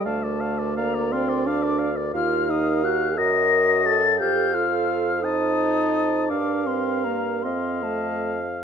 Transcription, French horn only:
\new Staff \with { instrumentName = "French horn" } { \time 6/8 \key bes \major \tempo 4. = 57 a4 bes8 c'8 d'8 r8 | f'8 ees'8 ges'8 bes'4 a'8 | g'8 f'4 ees'4. | d'8 c'8 bes8 c'8 a8 r8 | }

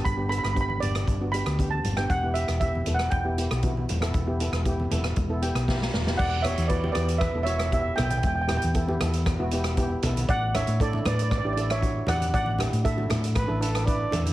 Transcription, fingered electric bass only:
\new Staff \with { instrumentName = "Fingered electric bass" } { \clef bass \time 4/4 \key e \dorian \tempo 4 = 117 g,,8. g,,8. g,,8 g,,8. d,8. g,,8 | e,,8. e,,8. e,,8 e,,8. b,,8. e,,8 | e,,8. e,,8. e,,8 e,,8. b,,8. e,,8 | e,,8. e,8. e,8. e,,4~ e,,16 b,,8 |
e,,8. e,8. e,8. e,,4~ e,,16 b,,8 | a,,8. a,8. a,8. a,,4~ a,,16 e,8 | a,,8. a,8. a,8. a,,4~ a,,16 e,8 | }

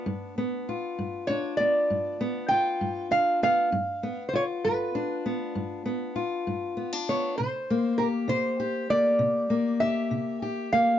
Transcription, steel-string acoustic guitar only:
\new Staff \with { instrumentName = "Steel-string acoustic guitar" } { \time 12/8 \key g \mixolydian \tempo 4. = 66 << { r8 b8 f'4 d'8 b4 b8 f'4 d'8 b8 | r8 b8 f'4 d'8 b4 b8 f'4 b16 d'16 b8 | r8 bes8 g'4 g'8 bes4 bes8 g'4 g'8 bes8 | } \\ { g,4 r8 g,4 r8 g,4 r8 g,4 r8 | g,4 r8 g,4 r8 g,4 r8 g,4 r8 | c4 r8 c4 r8 c4 r8 c4 r8 | } >> }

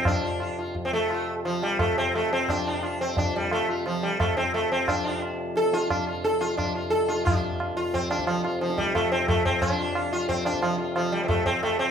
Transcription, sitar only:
\new Staff \with { instrumentName = "Sitar" } { \time 7/4 \tempo 4 = 176 << { r8 f'8 f'8 f'8 r4 f'8 r2. r8 | r8 f'8 f'8 r2 f'8 r2. | r8 f'8 r2 r8 f'8 r4. f'8 r4 | f'8 r2. f'8 r2. |
r8 f'8 f'8 r2 f'8 r2. | } \\ { d'4. r8. c'16 a4~ a16 r16 f8 g8 a8 c'8 a8 c'8 | d'4. c'8 d'8 g8 a8 r8 f8 g8 a8 c'8 a8 c'8 | d'4. r8 a'8 f'8 d'8 r8 a'8 f'8 d'8 r8 a'8 f'8 | d'4. f'8 c'8 d'8 f8 r8 f8 g8 a8 c'8 a8 c'8 |
d'4. f'8 c'8 d'8 f8 r8 f8 g16. c'32 a8 c'8 a8 c'8 | } >> }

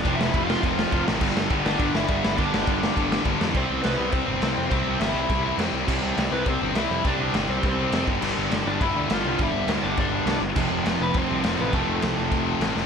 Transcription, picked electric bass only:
\new Staff \with { instrumentName = "Picked electric bass" } { \clef bass \time 4/4 \key c \major \tempo 4 = 205 f,,8 f,,8 f,,4 f,,4 f,,8 a,,8 | g,,8 g,,8 g,,8 g,,8 g,,8 g,,8 g,,8 g,,8 | g,,8 g,,8 g,,4 g,,4 g,,8 f,8 | c,8 c,8 c,8 c,8 c,8 g,,8 c,8 f,8 |
c,8 c,8 g,,8 c,8 c,4 f,8 c,8 | c,8 c,8 c,8 c,8 c,8 g,,8 c,8 f,8 | c,8 c,8 g,,8 c,8 c,4 f,8 g,,8 | g,,8 g,,8 g,,8 g,,8 g,,8 d,8 g,,8 c,8 |
g,,8 g,,8 d,8 g,,8 g,,4 c,8 g,,8 | f,,8 f,,8 f,,8 f,,8 f,,8 c,8 f,,8 a,,8 | f,,8 f,,8 c,8 f,,8 f,,4 a,,8 f,,8 | }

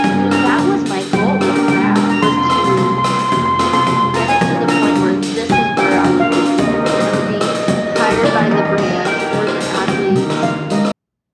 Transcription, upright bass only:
\new Staff \with { instrumentName = "Upright bass" } { \clef bass \time 4/4 \key ees \major \tempo 4 = 110 g,,8. d,8 d,8. g,,8. d,8 fes,,8. | f,,8. c,8 c,8. f,,8. c,8 f,,8. | bes,,8. f,8 f,8. bes,,8. f,8 bes,,8. | ees,8. bes,,8 bes,,8. ees,8. bes,,8 ees,8. |
ees,8 r4 ees,16 ees,8. ees4 des,16 r16 | }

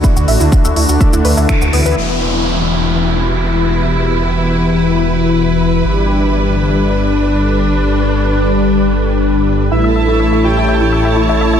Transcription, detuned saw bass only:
\new Staff \with { instrumentName = "Detuned saw bass" } { \clef bass \time 4/4 \key e \dorian \tempo 4 = 124 r16 d,16 a,,16 d,16 r16 d,16 d,16 d,16 r16 d,16 d,16 d,16 r16 d,16 d,16 d,16 | e,,1~ | e,,1 | g,,1~ |
g,,1 | a,,1 | }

